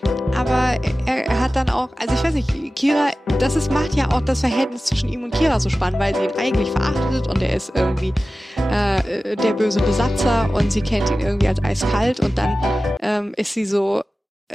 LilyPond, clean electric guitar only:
\new Staff \with { instrumentName = "Clean electric guitar" } { \time 4/4 \key g \major \tempo 4 = 74 r8 <e' g' b'>8 r8 <e' g' b'>8 r8 <e' g' b'>8 r8 <e' g' b'>8 | r8 <d' fis' b'>8 r8 <d' fis' b'>8 r8 <d' fis' b'>8 r8 <d' fis' b'>8 | r8 <c' e' b'>8 r8 <c' e' b'>8 r8 <c' e' b'>8 r8 <c' e' b'>8 | r8 <d' fis' b'>8 r8 <d' fis' b'>8 r8 <d' fis' b'>8 r8 <d' fis' b'>8 | }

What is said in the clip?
aber er hat dann auch, also ich weiß nicht, Kira, das ist, macht ja auch das Verhältnis zwischen ihm und Kira so spannend, weil sie ihn eigentlich verachtet und er ist irgendwie äh, der böse Besatzer und sie kennt ihn irgendwie als eiskalt und dann ähm, ist sie so